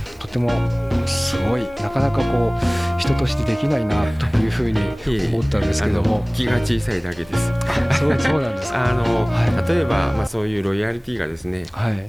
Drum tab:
HH |xxxxxxx-xxx-xxx-|xxx-xxxxxxxxxxox|xxx-xxx-xxxxxxo-|
SD |----o-------o---|----o-------o---|----o-------o---|
BD |----o-------o---|----o-------o---|----o-------o---|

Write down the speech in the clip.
とてもすごいなかなかこう人としてできないなというふうに思ったんですけども。気が小さいだけです。あそうそうなんですか。あの、はい。例えば、まあ、そういうロイヤリティがですねはい。